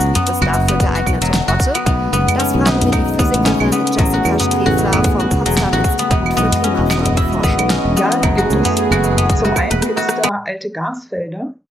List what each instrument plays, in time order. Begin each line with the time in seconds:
Already playing: guzheng F#3 B3 C#4 E4 F#4
0.00 fretless electric bass C#2, cabasa
0.15 guzheng B3, closed hi-hat, tabla tin, tabla ge, cabasa
0.27 closed hi-hat, cabasa
0.41 fretless electric bass F#1, guzheng F#4, tabla ge, claves
0.53 tabla na, cabasa
0.68 guzheng B3, closed hi-hat, tabla tin, tabla ge, cabasa
0.80 kick, closed hi-hat, cabasa
0.95 guzheng F#4, cabasa
1.06 fretless electric bass B1, kick, cabasa, claves
1.21 fretless electric bass E1, guzheng F#3, closed hi-hat, tabla na, cabasa
1.34 snare, closed hi-hat, cabasa
1.48 fretless electric bass F#1, guzheng F#4, tabla na, cabasa
1.60 kick, cabasa
1.74 guzheng B3, closed hi-hat, cabasa, claves
1.86 fretless electric bass B1, analog synth pad C#3 G#3 A3 D#4, guzheng B3, kick, closed hi-hat, tabla na, cabasa
2.13 fretless electric bass F#1, guzheng B3, cabasa
2.27 closed hi-hat, tabla tin, tabla ge, cabasa, claves
2.39 guzheng C#4, closed hi-hat, cabasa
2.55 fretless electric bass B1
2.65 guzheng B3, snare, tabla na, cabasa
2.80 closed hi-hat, tabla tin, tabla ge, cabasa
2.92 guzheng D#4, kick, closed hi-hat, cabasa, claves
3.07 tabla tin, cabasa
3.19 fretless electric bass D#2, guzheng B3, kick, cabasa
3.34 fretless electric bass A1, closed hi-hat, cabasa
3.45 guzheng C#4, snare, closed hi-hat, tabla na, cabasa
3.60 fretless electric bass B1, claves
3.72 guzheng B3, cabasa
3.87 closed hi-hat, cabasa
3.98 fretless electric bass A1, guzheng F#3, analog synth pad B3 G#4, kick, closed hi-hat, tabla na, cabasa
4.14 guzheng F#4
4.25 fretless electric bass E2, cabasa, claves
4.40 guzheng B3, closed hi-hat, tabla tin, tabla ge, cabasa
4.51 closed hi-hat, cabasa
4.66 fretless electric bass A1, guzheng F#4, tabla ge
4.78 tabla na, cabasa
4.93 guzheng B3, closed hi-hat, tabla tin, tabla ge, cabasa, claves
5.04 kick, closed hi-hat, cabasa
5.19 guzheng F#4, cabasa
5.31 fretless electric bass C#2, kick, cabasa
5.46 fretless electric bass E1, guzheng F#3, closed hi-hat, tabla na, cabasa
5.57 snare, closed hi-hat, cabasa, claves
5.72 fretless electric bass A1, guzheng F#4, tabla na, cabasa
5.84 kick, cabasa
5.99 guzheng B3, closed hi-hat, cabasa
6.10 fretless electric bass E1, analog synth pad E3 G#3 F#4 D#5, guzheng B3, kick, closed hi-hat, tabla na, cabasa
6.26 claves
6.37 fretless electric bass B1, guzheng B3, cabasa
6.51 closed hi-hat, tabla tin, tabla ge, cabasa
6.64 guzheng C#4, closed hi-hat, cabasa
6.78 fretless electric bass E1
6.90 guzheng B3, snare, tabla na, cabasa, claves
7.05 closed hi-hat, tabla tin, tabla ge, cabasa
7.17 guzheng E4, kick, closed hi-hat, cabasa
7.32 tabla tin, cabasa
7.43 fretless electric bass G#1, guzheng B3, kick, cabasa
7.59 fretless electric bass B1, closed hi-hat, cabasa, claves
7.70 guzheng C#4, snare, closed hi-hat, tabla na, cabasa
7.85 fretless electric bass E1
7.97 guzheng B3, cabasa
8.12 closed hi-hat, cabasa
8.23 fretless electric bass F#1, guzheng F#3, analog synth pad A3 B3 G#4, kick, closed hi-hat, tabla na, cabasa, claves
8.38 guzheng F#4, cabasa
8.50 fretless electric bass C#2, cabasa
8.64 guzheng B3, closed hi-hat, tabla tin, tabla ge, cabasa
8.77 closed hi-hat, cabasa
8.91 fretless electric bass F#1, guzheng F#4, tabla ge, cabasa, claves
9.04 tabla na, cabasa
9.17 guzheng B3, closed hi-hat, tabla tin, tabla ge, cabasa
9.30 kick, closed hi-hat, cabasa
9.44 guzheng F#4, tabla na, cabasa
9.56 kick, cross-stick, cabasa, claves
9.70 fretless electric bass E1, guzheng B4, cross-stick, closed hi-hat, tabla na, cabasa
9.82 cross-stick, closed hi-hat, cabasa
9.96 guzheng F#4, cross-stick, tabla na, cabasa
10.09 cross-stick, cabasa
10.24 guzheng B3, cross-stick, closed hi-hat, cabasa, claves